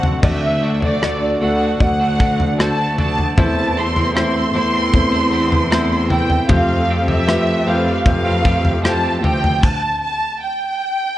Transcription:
Already playing: D2 D3 A3 C4 D4 F#4 A4 C5 F#5
0.03 floor tom
0.22 D2 D3 A3 D4 F#4 A4 D5 E5, kick, floor tom, crash
0.62 D3 A3 D4 F#4
0.82 A3 D4 F#4 D5, floor tom
1.01 D3 A3 D4 F#4 D5, cross-stick
1.41 D2 D3 A3 D4 F#4 A4 F#5
1.60 A3 D4 F#4
1.80 D2 A3 D4 F#4 D5 F#5, kick, floor tom
2.00 A3 D4 F#4
2.19 D3 A3 D4 F#4, kick
2.40 floor tom
2.59 D3 A3 D4 F#4 C5 A5, cross-stick
2.78 A3 D4 F#4
2.98 D2 D3 A3 D4 F#4 A5, floor tom
3.18 floor tom
3.37 E2 E3 A3 C4 E4 C5 A5, kick, floor tom
3.76 E3 A3 C4 E4 C6
3.96 A3 C4 E4, floor tom
4.15 E3 A3 C4 E4 C5 C6, cross-stick
4.34 A3 C4 E4
4.54 E2 E3 A3 C4 E4 C5
4.73 A3 C4 E4
4.93 A3 C4 E4 C5, kick, floor tom
5.12 A3 C4 E4
5.32 E3 A3 C4 E4
5.52 floor tom
5.71 E3 A3 C4 E4 C5, cross-stick
5.90 A3 C4 E4
6.09 E3 A3 C4 E4 G5, floor tom
6.30 floor tom
6.48 F2 F3 A3 C4 F4 G4 A4 C5 F5, kick, floor tom
6.88 F3 A3 C4 G4
7.08 A3 C4 G4 E5, floor tom
7.27 F3 A3 C4 F4 G4 B4, cross-stick
7.66 F2 F3 A3 C4 F4 G4 C5 F5
7.86 A3 C4 G4
8.06 F2 A3 F4 G4 C5 F5, kick, floor tom
8.25 A3 C4 G4
8.44 F3 A3 C4 G4, kick
8.65 floor tom
8.84 F3 A3 C4 F4 G4 C5 A5, cross-stick
9.03 A3 C4 G4
9.23 D2 F3 A3 C4 G4 G5, floor tom
9.44 floor tom
9.63 A5, kick, crash
10.02 A5
10.42 G5

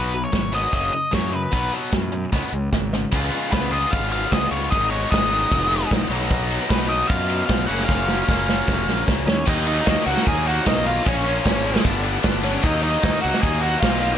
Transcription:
Already playing: B1 B2 F#3 B3 B4
0.14 B2 F#3, closed hi-hat
0.24 C#5
0.32 G#1 B2 F#3, kick, snare, closed hi-hat
0.52 B2 F#3 B3 D#5, closed hi-hat
0.72 F#1 F#2 C#3 F#3 D#5, kick, closed hi-hat
0.92 F#2 C#3, closed hi-hat
1.12 F#2 C#3 F#3 C#5, kick, snare, closed hi-hat
1.32 F#2 C#3 B4, closed hi-hat
1.52 B1 B2 F#3 B3, kick, closed hi-hat
1.73 B2 F#3 B3, closed hi-hat
1.92 F#2 B2 F#3, kick, snare, closed hi-hat
2.12 B2 F#3, closed hi-hat
2.32 C#2 C#3 G#3 B3, kick, snare
2.52 C#2 C#3 G#3
2.72 G#1 C#3 G#3, kick, snare
2.93 C#3 G#3, snare
3.11 C#2 C#3 G#3 B3, kick, crash
3.16 F4
3.31 ride
3.52 C#2 B4, kick, snare, ride
3.71 G#3 B3 F4 D#5, ride
3.75 C#3
3.91 G#1 F5, kick, ride
4.12 F5, ride
4.32 C#2 D#5, kick, snare, ride
4.51 C#2 C#5, ride
4.71 G#1 G#2 D#3 G#3 B3 D#5, kick, ride
4.75 D#4
4.91 C#5, ride
5.11 G#1 D#5, kick, snare, ride
5.30 G#2 D#3 G#3 B3 D#4, ride
5.52 F1, kick, ride
5.72 ride
5.91 A#1, kick, snare, ride
6.09 B1 B2 F#3 B3, ride
6.13 D#4
6.23 snare
6.31 kick, ride
6.50 ride
6.68 B1 B2 F#3 B3 B4, kick, snare, ride
6.72 D#4
6.88 D#4 D#5, ride
7.07 F#2 F4 F5, kick, ride
7.30 ride
7.46 B1 F4 F5, kick, snare, ride
7.66 F#1 F#2 C#3 F#3 A#3 F#4 F#5, ride
7.71 C#4
7.80 snare
7.85 F#1 F4 F5, kick
7.89 snare
8.09 snare
8.28 F#1 F#2 C#3 F#3 A#3 C#4, kick, snare
8.49 snare
8.68 F1, kick, snare
8.87 A#1, snare
9.08 C#2, kick, snare
9.26 D#2 C#4 C#5, snare
9.46 D#2 D#3 F#3 A#3 D#4 D#5, kick, crash
9.66 A#3 D#4 D#5, ride
9.71 F#3
9.86 D#2 D#3 F#3 A#3 D#4, kick, snare, ride
10.06 C#2 F#3 A#3 D#4 F#4 F#5, ride
10.17 snare
10.26 D#2 G#4 G#5, kick, ride
10.46 F#3 A#3 D#4 F#4 F#5, ride
10.64 B1 D#3 F#3 A#3 D#4 D#5, kick, snare, ride
10.86 F4 F5, ride
11.03 A#1 A#2 F3 A#3 C#4, kick, ride
11.08 C#5
11.24 F3 A#3 C#4, ride
11.44 G#1 A#2 F3 A#3 C#4, kick, snare, ride
11.64 F3 A#3 C#4, ride
11.76 snare
11.84 G1 G2 D3 G3 B3 D4, kick, ride
12.03 G3 B3 D4, ride
12.22 G1 D3 G3 B3 D4, kick, snare, ride
12.43 C#4 C#5, snare, ride
12.63 D#2 D#3 F#3 A#3 D#4 D#5, kick, ride
12.67 D#4
12.83 F#3 A#3 D#4 D#5, ride
13.02 D#2 D#3 F#3 A#3 D#4, kick, snare, ride
13.21 C#2 A#3 D#4 F#4 F#5, ride
13.25 F#3
13.34 snare
13.41 D#2 G#4 G#5, kick, ride
13.60 A#3 D#4 F#4 F#5, ride
13.65 F#3
13.80 B1 D#3 F#3 A#3 D#4 F4 F5, kick, snare, ride
14.00 F4 F5, snare, ride
14.14 B3

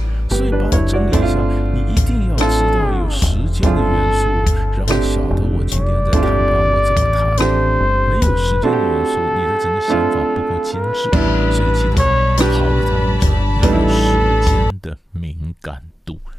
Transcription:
Already playing: A1 G3 B3 C#4 D4 G4
0.31 G1 B3 G4
0.52 D4 B4
0.72 F#1 E4 C#5, kick, closed hi-hat
0.93 F#4 D5
1.12 G1 A3 C4 D4 E4, kick, closed hi-hat
1.22 F4
1.97 A1, kick, closed hi-hat
2.37 A3 C4 D4 F4 A4, cross-stick, closed hi-hat
2.81 G1
3.22 F1, kick, closed hi-hat
3.62 G1 A3 C4 D4 F4 A4, kick, closed hi-hat
4.46 kick, closed hi-hat
4.87 A3 C4 D4 G4, cross-stick, closed hi-hat
5.30 F1
5.71 F1 D5, closed hi-hat
6.12 G1 A3 C4 D4 F4, kick, closed hi-hat
6.22 G4
6.97 A1, kick, closed hi-hat
7.37 A3 C4 D4 G4 C5, cross-stick, closed hi-hat
7.80 G1
8.21 F1 B4, kick, closed hi-hat
8.63 A3 C4 D4 F#4 A4
8.73 G4
9.88 A3 C4 D4 F4
10.73 B4
11.12 A1 G3 B3 D4 E4 A5 B5, kick, crash
11.97 B1 C#5, kick, closed hi-hat
12.37 G3 B3 D4 G4 B4, cross-stick, closed hi-hat
12.80 A1
13.22 G1, kick, closed hi-hat
13.63 A1 G3 B3 D4 D#4 A4, kick, closed hi-hat
13.73 E4
14.47 kick, closed hi-hat

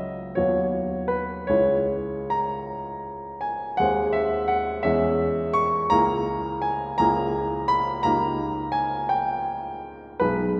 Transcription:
Already playing: C#2 F#3 A#3 C#4 D#5 E5
0.35 D#2 F#3 B3 F#4 C#5
1.08 B4
1.47 C#2 G#3 C#4 E4 C#5
2.30 A#5
3.41 G#5
3.77 D#2 G#3 C4 G#4 F#5
4.13 E5
4.48 F#5
4.83 E2 G#3 C#4 G#4 E5
5.53 C#6
5.90 C#2 A#3 E4 G#4 A#5
6.62 G#5
6.98 C#2 A#3 E4 G#4 A#5
7.68 B5
8.03 C#2 A#3 D#4 G4 A#5
8.72 G#5
9.09 G5
10.20 B1 G#3 D#4 G#4 B4

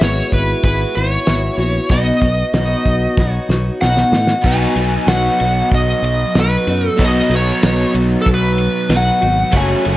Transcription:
0.00 G#1 G#3 B3 E4 F#4 C#5, snare, closed hi-hat
0.32 G#1 B4, kick, closed hi-hat
0.63 G#1 G#3 B3 E4 F#4 B4, kick, closed hi-hat
0.94 G#1 B3 E4 F#4 C#5, closed hi-hat
1.26 G#1 G#3 B3 E4 F#4, snare, closed hi-hat
1.58 A#1 B3 E4 F#4, closed hi-hat
1.89 B1 B2 F#3 B3 D#4 F#4 D#5, kick, closed hi-hat
2.22 B1 D#4 F#4, kick, closed hi-hat
2.26 B3
2.54 B1 B2 F#3 B3 D#4 F#4, snare, closed hi-hat
2.86 B1, kick, closed hi-hat
3.17 B1 F#3 B3 D#4 F#4, kick, snare
3.32 C#5
3.49 B1 D#4 F#4, snare
3.53 B3
3.81 B1 B2 F#3 B3 D#4 F#4 F#5, snare
3.97 snare
4.12 A2 D#4 F#4, snare
4.18 B3
4.27 snare
4.44 B1 B2 F#3 B3 D#4 F#4 G#5, kick, crash
4.76 B1 D#4 F#4, ride
4.80 B3
5.07 B1 F#3 B3 D#4 F#4 F#5, snare, ride
5.39 B1 B3 D#4 F#4, ride
5.71 B1 D#5, kick, ride
6.02 B1, ride
6.35 B1 F#3 B3 D#4, snare, ride
6.40 F#4 B4
6.67 F#2 B3 D#4 F#4, ride
6.88 A4
6.99 B1 B2 F#3 B3 D#4 F#4, kick, ride
7.05 D#5
7.30 B1 B3 D#4 F#4, ride
7.36 C#5
7.63 B1 F#3 B3 D#4 F#4, snare, ride
7.93 B1 B3 D#4 F#4, ride
8.21 A4
8.26 B1, kick, ride
8.34 B4
8.58 ride
8.89 B1 F#3 B3 D#4 F#4, snare, ride
8.97 F#5
9.21 G#1 B3 D#4 F#4, ride
9.51 F#1 F#2 C#3 F#3 A3 C#4 A4 F#5 C#6, kick, ride
9.55 F#4 G#5
9.85 F#1 F#3 A3 C#4 F#4, ride

